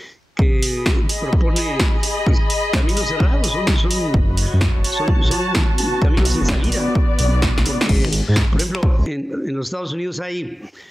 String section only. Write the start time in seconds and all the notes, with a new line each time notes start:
0.38 G#4
0.79 B5
0.99 D#5
4.14 F#4
4.44 C#5
4.71 A5
5.78 B3
6.50 D5
7.89 G#4
8.32 D#5
8.65 B5